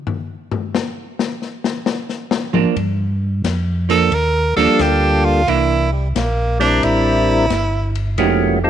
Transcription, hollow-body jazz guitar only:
2.53 F3 A#3 D4
3.89 F3 A#3 D4
4.58 F3 A#3 D4
5.48 E3 A#3 D4
8.18 F3 A3 D#4 G4

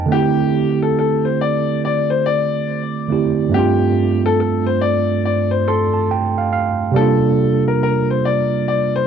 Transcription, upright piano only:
0.12 G4
0.82 A4
0.99 A4
1.25 C5
1.41 D5
1.85 D5
2.10 C5
2.26 D5
3.54 G4
4.26 A4
4.40 A4
4.67 C5
4.82 D5
5.25 D5
5.51 C5
5.68 A4
6.96 A4
7.68 A#4
7.83 A#4
8.10 C5
8.25 D5
8.68 D5
8.96 C5

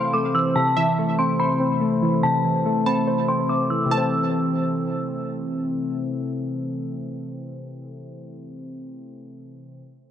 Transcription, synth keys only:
Already playing: C3 E3 A3 C4 C5
0.14 A3
0.34 E3
0.56 C3
0.77 E3
0.99 A3
1.19 C4
1.39 C5
1.60 C4
1.81 A3
2.02 E3
2.23 C3
2.44 E3
2.66 A3
2.86 C4
3.07 C5
3.28 C4
3.49 A3
3.70 E3
3.85 C3 E3
3.93 A3 C4

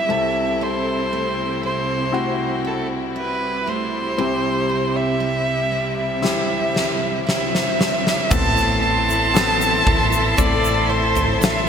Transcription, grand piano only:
Already playing: B3 E4 G4
0.09 C2 C3 C4 E4 A4
2.12 C4 E4 F#4
4.18 C2 C3 C4 E4 G4
6.22 C4 E4 G4
8.30 A2 B3 C4 A4
9.34 B3 C4 A4
10.38 A3 C4 A4

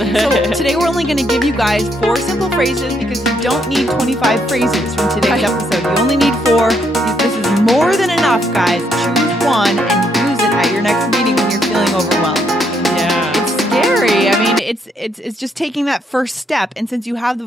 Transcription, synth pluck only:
Already playing: G#4
0.31 C5
1.29 A#4
2.03 G#4
2.52 F4
3.26 A#3 A#4
4.24 C#4 C#5
5.23 C4 C5
5.96 D#4 D#5
6.46 D#4 D#5
7.19 C#4 C#5
8.18 F4 F5
9.16 F4 F5
9.90 G#4 G#5
10.39 G#4 G#5
11.13 C4 C5
12.11 D#4 D#5
13.10 C4 C5
13.83 F4 F5
14.33 F4 F5

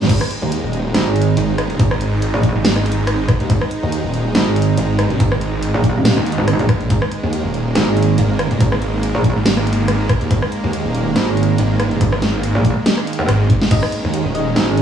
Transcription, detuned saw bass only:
0.42 D#2
0.64 D#1
1.37 G#1
1.91 G#1
2.55 G#1
3.40 D#2
3.83 D#2
4.04 D#1
4.77 G#1
5.32 G#1
6.17 D#2
6.69 A#1
7.23 D#2
7.44 D#1
8.18 G#1
8.72 G#1
9.36 G#1
10.21 D#2
10.64 D#2
10.85 D#1
11.58 G#1
12.13 G#1
13.29 G#1
13.50 G#1
14.04 D#2
14.25 D#1

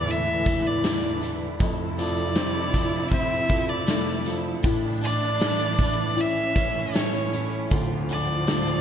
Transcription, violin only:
Already playing: D5
0.11 E5
0.67 D5
1.99 D5
3.10 E5
3.69 D5
5.04 D5
6.20 E5
6.96 C#5
8.12 D5

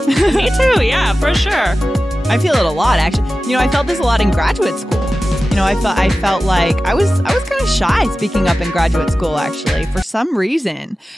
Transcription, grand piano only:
0.76 C#4 F#4 G#4
1.22 C#4 F#4 A#4
1.81 C#4 F#4 B4
3.14 C#4 F#4 G#4
3.59 C#4 F#4 G#4
4.18 C#4 F#4 G#4
5.51 C#4 F#4 A#4
5.96 C#4 F#4 A#4
6.56 C#4 F#4 A#4
7.89 C#4 F#4 A#4
8.34 C#4 F#4 A#4
8.94 C#4 F#4 A#4

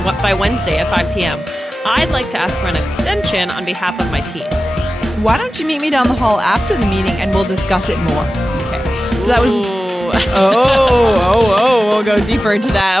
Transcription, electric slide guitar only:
Already playing: A5
0.19 G5
0.33 F5
0.71 D#5
1.22 D5
1.47 D5
1.72 C5
1.97 C5
2.23 A#4
2.36 C5
2.99 D5
3.12 D#5
3.37 G5
3.75 A5
4.01 G5
4.15 F5
4.40 D#5
6.06 D5
6.18 D#5
6.44 F5
6.82 G5
7.09 F5
7.20 D#5
7.49 D5
8.12 D5
8.37 C5
8.86 A#4
10.13 C5
10.41 D5
10.93 C5
11.45 A#4
11.92 A#4
12.04 A4
12.32 A#4
12.50 B4
12.56 C5

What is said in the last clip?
by Wednesday at 5 p.m. I'd like to ask for an extension on behalf of my team why don't you meet me down the hall after the meeting and we'll discuss it more? Okay. So that was, oh, oh, oh, we'll go deeper into that.